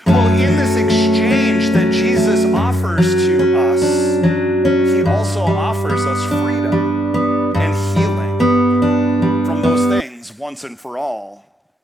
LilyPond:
\new Staff \with { instrumentName = "Steel-string acoustic guitar" } { \time 6/8 \key fis \phrygian \tempo 4. = 48 << { <fis a cis' a'>4 a8 cis'4 a8 | r4 cis'8 d'4 cis'8 | r4 b8 d'4 b8 | r4 b8 d'4 b8 | } \\ { fis,8 fis4. fis4 | fis,8 fis4. fis4 | g,8 g4. g4 | g,8 g4. g4 | } >> }